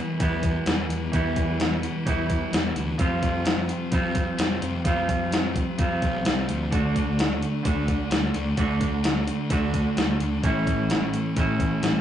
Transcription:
Already playing: E2 E3 G3 B3 E4
0.00 B2
0.19 E2 E3 G3 B3, kick, closed hi-hat
0.23 E4
0.43 kick, closed hi-hat
0.66 E2 B2 E3, snare, closed hi-hat
0.89 E2 B2 E3, closed hi-hat
1.12 E2 B2 E3 G3 B3 E4, kick, closed hi-hat
1.36 B2 E3, kick, closed hi-hat
1.60 E2 B2 E3, snare, closed hi-hat
1.83 B2 E3, closed hi-hat
2.05 E2 E3 G3 B3 E4, kick, closed hi-hat
2.30 kick, closed hi-hat
2.52 E2 B2 E3, snare, closed hi-hat
2.75 D2 B2 E3, closed hi-hat
2.98 F2 C3 F3 G3 C4 F4, kick, closed hi-hat
3.22 C3 F3, kick, closed hi-hat
3.44 F2 C3 F3, snare, closed hi-hat
3.68 C3 F3, closed hi-hat
3.91 F2 F3 G3 C4 F4, kick, closed hi-hat
4.15 kick, closed hi-hat
4.38 F2 C3 F3, snare, closed hi-hat
4.61 F2 C3 F3, closed hi-hat
4.84 F2 C3 F3 G3 C4 F4, kick, closed hi-hat
5.08 C3 F3, kick, closed hi-hat
5.32 F2 C3 F3, snare, closed hi-hat
5.55 C3 F3, kick, closed hi-hat
5.78 F2 F3 G3 C4 F4, kick, closed hi-hat
6.02 B1, kick, closed hi-hat
6.25 C2 F2 C3 F3, snare, closed hi-hat
6.48 D2 C3 F3, closed hi-hat
6.71 D2 D3 A3 D4 F#4, kick, closed hi-hat
6.95 A3 D4, kick, closed hi-hat
7.19 D3 A3 D4, snare, closed hi-hat
7.41 A3 D4, closed hi-hat
7.63 D2 D3 A3 D4 F#4, kick, closed hi-hat
7.88 kick, closed hi-hat
8.10 D2 D3 A3 D4, snare, closed hi-hat
8.33 D2 A3 D4, closed hi-hat
8.57 D2 D3 A3 D4 F#4, kick, closed hi-hat
8.81 A3 D4, kick, closed hi-hat
9.03 D3 A3 D4, snare, closed hi-hat
9.27 A3 D4, closed hi-hat
9.50 D2 D3 A3 D4 F#4, kick, closed hi-hat
9.74 kick, closed hi-hat
9.96 D2 D3 A3 D4, snare, closed hi-hat
10.19 D2 A3 D4, closed hi-hat
10.43 A1 A2 E3 A3 C#4 E4, kick, closed hi-hat
10.66 E3 A3, kick, closed hi-hat
10.89 A2 E3 A3, snare, closed hi-hat
11.12 E3 A3, closed hi-hat
11.36 A1 A2 E3 A3 C#4 E4, kick, closed hi-hat
11.60 kick, closed hi-hat
11.82 A1 A2 E3 A3, snare, closed hi-hat

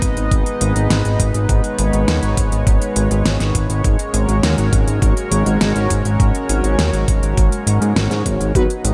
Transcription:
Already playing: G#3 B3 D#4 B4 D#5
0.02 G#1, kick, closed hi-hat
0.17 G#1, closed hi-hat
0.31 G#1, kick, closed hi-hat
0.46 closed hi-hat
0.61 G#1, closed hi-hat
0.76 G#1, closed hi-hat
0.90 G#1, snare, closed hi-hat
1.05 G#1, closed hi-hat
1.20 G#1, kick, closed hi-hat
1.34 G#1, closed hi-hat
1.49 G#1 C#5, kick, closed hi-hat
1.64 closed hi-hat
1.79 G#1, closed hi-hat
1.93 G#1, closed hi-hat
2.08 D#2, snare, closed hi-hat
2.23 G#1, closed hi-hat
2.37 G#1, kick, closed hi-hat
2.52 G#1, closed hi-hat
2.67 G#1, kick, closed hi-hat
2.82 closed hi-hat
2.96 G#1, closed hi-hat
3.11 G#1, closed hi-hat
3.26 G#1, snare, closed hi-hat
3.40 G#1, snare, closed hi-hat
3.55 G#1, kick, closed hi-hat
3.70 G#1, closed hi-hat
3.84 G#1 C#4 F#4 A#4, kick, closed hi-hat
3.99 closed hi-hat
4.14 G#1, closed hi-hat
4.29 G#1, closed hi-hat
4.43 D#2, snare, closed hi-hat
4.58 G#1, closed hi-hat
4.73 G#1, kick, closed hi-hat
4.87 G#1, closed hi-hat
5.02 G#1, kick, closed hi-hat
5.17 closed hi-hat
5.31 G#1, closed hi-hat
5.46 G#1, closed hi-hat
5.61 G#1, snare, closed hi-hat
5.76 G#1, closed hi-hat
5.90 G#1, kick, closed hi-hat
6.05 G#1, closed hi-hat
6.20 G#1, kick, closed hi-hat
6.35 closed hi-hat
6.49 G#1, closed hi-hat
6.64 G#1, closed hi-hat
6.79 D#2, snare, closed hi-hat
6.93 G#1, closed hi-hat
7.08 G#1, kick, closed hi-hat
7.23 G#1, closed hi-hat
7.37 G#1, kick, closed hi-hat
7.52 closed hi-hat
7.67 G#1, closed hi-hat
7.81 G#2, closed hi-hat
7.96 G#1, snare, closed hi-hat
8.11 G#2, snare, closed hi-hat
8.26 G#1, kick, closed hi-hat
8.40 G#1, closed hi-hat
8.55 G#1 F#3 B3 D#4 F#4 B4 D#5, kick, closed hi-hat
8.70 closed hi-hat
8.84 G#1, closed hi-hat

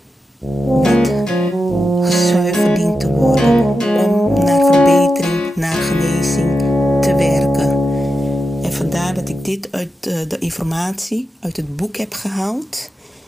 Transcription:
0.42 C#2
0.66 C4
0.85 F3 G#3 A#3 C#4
1.07 G#3
1.27 F3 G#3 C#4
1.50 F#3
1.69 G#1 F3
2.11 F3 G#3 C#4
2.53 F3 G#3 C#4
2.77 G#3
2.95 C#2
3.20 C4
3.37 F3 G#3 A#3 C#4
3.62 G#3
3.75 A#3
3.80 F3 G#3 C#4
4.25 G#1 C#4
4.73 F3 G#3 C#4
5.22 F3 G#3 C#4
5.71 C#2 F3 G#3 C#4
5.76 C#4

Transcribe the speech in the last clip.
Wat gezuiverd dient te worden om naar verbetering, naar genezing te werken. En vandaar dat ik dit uit eh, de informatie uit het boek heb gehaald